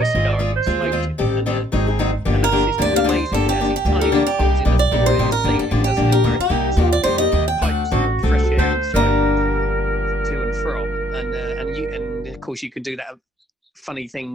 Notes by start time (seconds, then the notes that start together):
0.02 D#5
0.15 G#1 G#3 C4 F4 G#4
0.29 D5
0.39 G#3 C4 F4 G#4
0.56 C5
0.66 D#2 G#3 C4 F4 G#4
0.82 C4 F4 G#4
0.92 G#3 C4 F4 G#4
1.18 A1 D#3 G3 C4 G4 A4
1.46 D#3 G3 C4 G4 A4
1.72 G#1 D#3 F#3 C4 D#4 G#4
1.87 C4 D#4 G#4
1.99 D#3 F#3 C4 D#4 G#4
2.25 G1 D3 F3 A#3 D4 G4
2.44 A#4
2.51 D3 F3 A#3 D4 G4
2.78 D2 D3 F3 A#3 D4 G4 D5
2.93 A#3 D4 G4 F5
3.04 D3 F3 A#3 D4 G4
3.09 C5
3.32 G1 D3 F3 A#3 D4 G4 A4
3.49 G4
3.60 D3 F3 A#3 D4 G4
3.76 G4
3.85 D2 D3 F3 A#3 D4 G4
4.00 A#3 D4 G4 A4 A#4
4.12 D3 F3 A#3 D4 G4 D5
4.27 G4
4.39 C2 C3 G3 A#3 D#4 G4
4.65 B1 C3 G3 A#3 D#4 G4
4.79 D5
4.91 A#1 C3 G3 A#3 D#4 G4
5.06 A#3 D#4 G4 C5
5.18 A1 C3 G3 A#3 D#4 G4
5.32 A#4
5.44 G1 D3 F3 A#3 D4 G4
5.59 A4, muted upright bass stroke
5.71 A1 D3 F3 A#3 D4 G4
5.84 G4
5.96 A#1 D3 F3 A#3 D4 G4
6.11 A#3 D4 G4 A#4
6.24 D2 D3 F3 A#3 D4 G4
6.39 G4, muted upright bass stroke
6.49 C2 C3 G3 A#3 D#4 G4
6.76 D#2 C3 G3 A#3 D#4 G4
6.83 F4
6.93 D5
7.04 F2 C3 G3 A#3 D#4 G4 C5
7.18 A#3 D#4 G4 D#5
7.32 D#2 C3 G3 A#3 D#4 G4
7.48 G5
7.61 D2 D3 A3 C4 F#4 A4 F#5
7.91 A1 D3 A3 C4 F#4 A4
8.23 C2 D3 A3 C4 F#4 A4
8.44 C4 F#4 A4
8.57 D2 D3 A3 C4 F#4 A4 C5
8.94 G1 G2 D3 F3 A#3 D4 G4 A#4 A#5